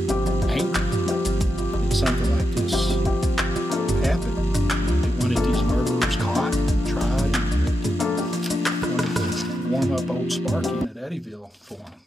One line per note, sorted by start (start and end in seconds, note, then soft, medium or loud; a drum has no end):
0.08 0.52 G1 medium
0.08 0.25 F3 medium
0.08 0.22 G3 medium
0.08 0.22 C4 medium
0.08 0.22 F4 medium
0.08 0.23 G4 loud
0.08 open hi-hat soft
0.08 shaker medium
0.25 0.38 G3 medium
0.25 0.38 C4 medium
0.25 0.41 C4 medium
0.25 0.39 F4 medium
0.25 0.39 G4 medium
0.25 low conga medium
0.25 shaker soft
0.41 0.58 F3 medium
0.41 1.04 G3 medium
0.41 1.04 C4 medium
0.41 1.04 F4 medium
0.41 1.05 G4 medium
0.41 kick medium
0.41 open hi-hat soft
0.41 high conga medium
0.59 0.68 F4 loud
0.59 open hi-hat soft
0.59 high bongo medium
0.59 low conga medium
0.59 shaker medium
0.75 0.87 G1 loud
0.75 0.91 F3 loud
0.75 clap medium
0.75 open hi-hat medium
0.75 shaker medium
0.92 1.06 G4 medium
0.92 mid tom medium
0.92 shaker soft
1.06 1.23 F3 loud
1.06 2.68 G3 medium
1.06 2.69 C4 medium
1.06 2.69 F4 medium
1.06 open hi-hat medium
1.10 2.70 G4 loud
1.25 1.67 G1 loud
1.25 1.40 C4 medium
1.25 open hi-hat soft
1.25 shaker medium
1.40 1.57 F3 medium
1.40 kick loud
1.40 open hi-hat soft
1.40 high conga medium
1.40 shaker medium
1.58 1.67 F4 medium
1.58 shaker soft
1.73 2.26 G1 medium
1.73 1.89 F3 medium
1.73 high bongo medium
1.91 2.05 G4 medium
1.91 mid tom medium
1.91 open hi-hat soft
1.91 shaker medium
2.07 2.22 F3 medium
2.07 clap medium
2.07 open hi-hat medium
2.07 shaker medium
2.24 2.35 D2 medium
2.24 2.39 C4 medium
2.24 shaker soft
2.40 2.55 F3 medium
2.40 kick loud
2.40 open hi-hat soft
2.56 2.66 F4 medium
2.56 mid tom medium
2.56 open hi-hat soft
2.56 high conga medium
2.56 shaker medium
2.72 3.15 G1 medium
2.72 2.89 F3 loud
2.72 2.85 G3 medium
2.72 2.86 C4 medium
2.72 2.86 F4 medium
2.72 2.86 G4 loud
2.72 open hi-hat medium
2.72 shaker medium
2.89 3.01 G3 medium
2.89 3.02 C4 medium
2.89 3.02 F4 medium
2.89 3.04 G4 medium
2.89 3.02 G4 medium
2.89 high conga soft
2.89 shaker soft
3.04 3.21 F3 medium
3.04 3.67 G3 medium
3.04 3.68 C4 medium
3.04 3.68 F4 medium
3.04 3.68 G4 loud
3.04 kick medium
3.04 open hi-hat soft
3.23 3.38 C4 medium
3.23 kick loud
3.23 open hi-hat soft
3.23 high conga medium
3.23 shaker medium
3.38 3.51 G1 loud
3.38 3.55 F3 medium
3.38 clap medium
3.38 open hi-hat medium
3.38 shaker medium
3.56 3.65 F4 medium
3.56 low conga medium
3.56 shaker soft
3.70 3.87 F3 medium
3.70 5.32 A#3 medium
3.70 5.32 D4 medium
3.70 5.33 F4 medium
3.70 open hi-hat medium
3.74 5.34 A4 loud
3.89 4.31 G1 loud
3.89 4.03 G4 medium
3.89 mid tom medium
3.89 open hi-hat soft
3.89 low conga medium
3.89 shaker medium
4.04 4.20 F3 medium
4.04 kick loud
4.04 open hi-hat medium
4.04 high conga medium
4.04 shaker soft
4.22 4.37 A#3 medium
4.22 shaker soft
4.37 4.89 G1 medium
4.37 4.53 F3 medium
4.54 4.64 D4 loud
4.54 mid tom medium
4.54 open hi-hat soft
4.54 shaker medium
4.70 4.87 F3 loud
4.70 clap loud
4.70 open hi-hat medium
4.70 shaker medium
4.87 4.99 D2 medium
4.87 5.02 F4 medium
4.87 shaker soft
5.03 5.19 F3 medium
5.03 kick medium
5.03 open hi-hat soft
5.20 5.35 A#3 medium
5.20 mid tom medium
5.20 open hi-hat soft
5.20 high conga medium
5.20 shaker medium
5.35 5.79 G1 medium
5.35 5.53 F3 medium
5.35 5.49 A#3 loud
5.35 5.49 D4 medium
5.35 5.50 F4 medium
5.35 5.50 A4 loud
5.35 open hi-hat medium
5.35 shaker medium
5.52 5.65 A#3 medium
5.52 5.65 D4 medium
5.52 5.62 D4 medium
5.52 5.66 F4 medium
5.52 5.66 G4 medium
5.52 low conga medium
5.52 shaker soft
5.68 5.85 F3 medium
5.68 6.31 A#3 medium
5.68 6.31 D4 medium
5.68 6.32 F4 medium
5.68 6.32 A4 medium
5.68 kick medium
5.68 open hi-hat soft
5.68 high conga medium
5.86 6.01 F4 medium
5.86 open hi-hat soft
5.86 high bongo medium
5.86 low conga medium
5.86 shaker medium
6.02 6.15 G1 loud
6.02 6.18 F3 medium
6.02 clap medium
6.02 open hi-hat medium
6.02 shaker soft
6.19 6.35 A#3 medium
6.19 mid tom medium
6.19 shaker soft
6.33 6.51 F3 loud
6.33 7.95 A#3 medium
6.33 7.96 D4 medium
6.33 7.97 F4 medium
6.33 open hi-hat medium
6.37 7.97 A4 loud
6.52 6.94 G1 loud
6.52 6.61 D4 loud
6.52 open hi-hat soft
6.52 shaker medium
6.68 6.85 F3 loud
6.68 kick loud
6.68 open hi-hat medium
6.68 high conga medium
6.68 shaker soft
6.85 7.00 F4 medium
6.85 shaker soft
7.01 7.53 G1 medium
7.01 7.17 F3 medium
7.01 open hi-hat soft
7.01 high bongo medium
7.18 7.33 A#3 medium
7.18 mid tom medium
7.18 open hi-hat soft
7.18 low conga medium
7.18 shaker medium
7.34 7.51 F3 medium
7.34 clap loud
7.34 open hi-hat medium
7.34 shaker medium
7.51 7.63 D2 medium
7.51 7.61 D4 medium
7.51 shaker soft
7.67 7.83 F3 medium
7.67 kick loud
7.67 open hi-hat soft
7.84 7.99 F4 medium
7.84 mid tom medium
7.84 open hi-hat soft
7.84 high bongo soft
7.84 high conga medium
7.84 shaker medium
7.99 8.16 F3 medium
7.99 8.13 A#3 loud
7.99 8.13 D4 medium
7.99 8.13 F4 medium
7.99 8.14 A4 loud
7.99 open hi-hat medium
7.99 shaker medium
8.17 8.29 A#3 medium
8.17 8.32 A#3 medium
8.17 8.29 D4 medium
8.17 8.30 F4 medium
8.17 8.30 G4 medium
8.17 high conga soft
8.17 shaker soft
8.33 8.49 F3 loud
8.33 open hi-hat soft
8.50 8.59 D4 loud
8.50 open hi-hat soft
8.50 high conga medium
8.50 shaker medium
8.66 8.82 F3 loud
8.66 cross-stick medium
8.66 clap loud
8.66 open hi-hat medium
8.66 shaker medium
8.82 8.98 F4 medium
8.82 cross-stick medium
8.82 low conga medium
8.82 shaker soft
8.99 9.15 F3 loud
8.99 cross-stick medium
8.99 open hi-hat medium
8.99 high conga medium
9.16 9.31 A#3 medium
9.16 cross-stick medium
9.16 mid tom medium
9.16 open hi-hat soft
9.16 low conga medium
9.16 shaker medium
9.32 9.48 F3 medium
9.32 open hi-hat soft
9.32 high conga medium
9.49 9.64 C4 medium
9.65 9.81 F3 medium
9.82 9.91 F4 medium
9.82 mid tom medium
9.82 open hi-hat soft
9.98 10.14 F3 medium
9.98 open hi-hat medium
10.15 10.29 G4 medium
10.31 10.47 F3 medium
10.31 open hi-hat soft
10.48 10.63 C4 medium
10.48 mid tom medium
10.48 open hi-hat soft
10.48 high conga medium
10.63 10.80 F3 medium
10.63 10.77 G3 medium
10.63 10.77 C4 medium
10.63 10.77 F4 medium
10.63 10.78 G4 medium
10.63 open hi-hat soft
10.80 10.85 G3 medium
10.80 10.85 C4 medium
10.80 10.85 F4 medium
10.80 low conga medium